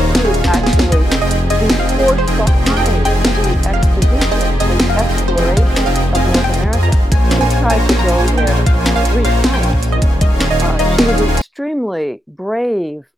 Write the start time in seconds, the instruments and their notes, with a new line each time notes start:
Already playing: detuned saw bass D#1, supersaw synth D#3 D#4 C#5 F5 A#5, string section D#3 C#4 F4 G#4, synth pluck C5
0.15 detuned saw bass D#1, supersaw synth D#3 D#4 C#5 F5 G#5, snare, closed hi-hat, swell
0.25 synth pluck G#4
0.34 closed hi-hat
0.44 detuned saw bass D#1, supersaw synth D#3 D#4 C#5 F5 G#5, kick, snare
0.54 snare, closed hi-hat
0.63 synth pluck G#4, snare
0.73 detuned saw bass D#2, supersaw synth D#3 D#4 C#5 F5 G#5, kick, closed hi-hat
0.79 snare
0.92 detuned saw bass F1, string section F3 D#4 G4, supersaw synth F3 C4 G#4 D#5 G5, synth pluck D#5, kick, closed hi-hat
1.12 snare, closed hi-hat
1.21 detuned saw bass F1, supersaw synth F3 C4 G#4 D#5 G5, synth pluck D#5
1.31 closed hi-hat
1.50 detuned saw bass F1, supersaw synth F3 C4 G#4 D#5 G#5, synth pluck D#5, closed hi-hat
1.69 detuned saw bass F1, supersaw synth F3 C4 G#4 D#5 G5, snare, closed hi-hat
1.80 synth pluck F5
1.89 closed hi-hat
1.99 detuned saw bass F1, supersaw synth F3 C4 G#4 D#5 G5
2.08 closed hi-hat
2.18 synth pluck C5
2.28 detuned saw bass F1, supersaw synth F3 C4 G#4 D#5 G5, closed hi-hat
2.47 detuned saw bass F1, supersaw synth F3 C4 G#4 D#5 G5, synth pluck G5, kick, closed hi-hat
2.66 snare, closed hi-hat
2.76 detuned saw bass F1, supersaw synth F3 C4 G#4 D#5 G5, synth pluck G5
2.86 closed hi-hat
3.05 detuned saw bass F1, supersaw synth F3 C4 G#4 D#5 G#5, synth pluck G5, closed hi-hat
3.24 detuned saw bass F1, supersaw synth F3 C4 G#4 D#5 G5, snare, closed hi-hat
3.35 synth pluck G#5
3.44 closed hi-hat
3.54 detuned saw bass F1, supersaw synth F3 C4 G#4 D#5 G5, kick
3.63 closed hi-hat
3.74 synth pluck F5
3.83 detuned saw bass F1, supersaw synth F3 C4 G#4 D#5 G5, kick, closed hi-hat
4.02 detuned saw bass F1, supersaw synth F3 C4 G#4 D#5 G5, synth pluck D#5, kick, closed hi-hat
4.21 snare, closed hi-hat
4.31 detuned saw bass F1, supersaw synth F3 C4 G#4 D#5 G5, synth pluck D#5
4.41 closed hi-hat
4.60 detuned saw bass F1, supersaw synth F3 C4 G#4 D#5 G#5, synth pluck D#5, closed hi-hat
4.79 detuned saw bass F1, supersaw synth F3 C4 G#4 D#5 G5, snare, closed hi-hat
4.90 synth pluck F5
4.99 closed hi-hat
5.09 detuned saw bass F1, supersaw synth F3 C4 G#4 D#5 G5
5.18 closed hi-hat
5.28 synth pluck C5
5.37 detuned saw bass F1, supersaw synth F3 C4 G#4 D#5 G5, closed hi-hat
5.57 detuned saw bass F1, supersaw synth F3 C4 G#4 D#5 G5, synth pluck F5, kick, closed hi-hat
5.76 snare, closed hi-hat
5.86 detuned saw bass F1, supersaw synth F3 C4 G#4 D#5 G5, synth pluck F5
5.96 closed hi-hat
6.15 detuned saw bass F1, supersaw synth F3 C4 G#4 D#5 G#5, synth pluck F5, closed hi-hat
6.34 detuned saw bass F1, supersaw synth F3 C4 G#4 D#5 G5, snare, closed hi-hat
6.44 synth pluck G5
6.54 closed hi-hat
6.63 kick
6.73 detuned saw bass F2, supersaw synth F3 C4 G#4 D#5 G#5, closed hi-hat
6.83 synth pluck A#5
6.92 detuned saw bass F1, supersaw synth F3 C4 G#4 D#5 F5, kick, closed hi-hat
7.11 detuned saw bass A#1, string section G#3 A#3 C#4, supersaw synth A#3 F4 C5 C#5 G#5, synth pluck G#5, kick, closed hi-hat
7.31 snare, closed hi-hat
7.41 detuned saw bass A#1, supersaw synth A#3 F4 C5 C#5 G#5, synth pluck G#5
7.50 closed hi-hat
7.69 detuned saw bass A#1, supersaw synth A#3 F4 C5 C#5 A#5, synth pluck G#5, closed hi-hat
7.89 detuned saw bass A#1, supersaw synth A#3 F4 C5 C#5 G#5, snare, closed hi-hat
7.99 synth pluck A#5
8.08 closed hi-hat
8.18 detuned saw bass A#1, supersaw synth A#3 F4 C5 C#5 G#5
8.28 closed hi-hat
8.38 synth pluck G5
8.47 detuned saw bass A#1, supersaw synth A#3 F4 C5 C#5 G#5, closed hi-hat
8.66 detuned saw bass A#1, supersaw synth A#3 F4 C5 C#5 G#5, synth pluck F5, kick, closed hi-hat
8.86 snare, closed hi-hat
8.96 detuned saw bass A#1, supersaw synth A#3 F4 C5 C#5 G#5, synth pluck F5
9.05 closed hi-hat
9.24 detuned saw bass A#1, supersaw synth A#3 F4 C5 C#5 A#5, synth pluck F5, closed hi-hat
9.44 detuned saw bass A#1, supersaw synth A#3 F4 C5 C#5 G#5, snare, closed hi-hat
9.54 synth pluck G5
9.63 closed hi-hat
9.73 detuned saw bass A#1, supersaw synth A#3 F4 C5 C#5 G#5, kick
9.83 closed hi-hat
9.92 synth pluck D#5
10.02 detuned saw bass D#1, string section D#3 F4 G#4, supersaw synth D#3 D#4 C#5 F5 G#5, kick, closed hi-hat
10.21 detuned saw bass D#1, supersaw synth D#3 D#4 C#5 F5 G#5, synth pluck D#5, kick, closed hi-hat
10.40 snare, closed hi-hat
10.50 detuned saw bass D#1, supersaw synth D#3 D#4 C#5 F5 G#5, synth pluck D#5
10.60 closed hi-hat
10.79 detuned saw bass D#1, supersaw synth D#3 D#4 C#5 F5 A#5, synth pluck D#5, closed hi-hat
10.98 detuned saw bass D#1, supersaw synth D#3 D#4 C#5 F5 G#5, snare, closed hi-hat
11.09 synth pluck F5
11.18 closed hi-hat
11.28 detuned saw bass D#1, supersaw synth D#3 D#4 C#5 F5 G#5
11.37 closed hi-hat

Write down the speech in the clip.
She was actually the force behind the expedition, the exploration of North America. She tried to go there three times. Uh, she was an extremely brave